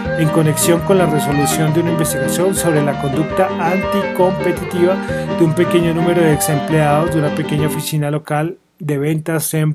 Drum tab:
SD |-oo-oooo--o-oo|--o-ooo---oooo|-oo-oooo--o-oo|-oo-oooo--o-oo|
BD |o-------o-----|o-------o-----|o-------o-----|o-------o-----|

SD |-oo-oooo--o-oo|-ooooooo--oooo|--------------|
BD |o-------o-----|o-------o-----|o-------------|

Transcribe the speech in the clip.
en conexión con la resolución de una investigación sobre la conducta anticompetitiva de un pequeño número de ex empleados de una pequeña oficina local de ventas en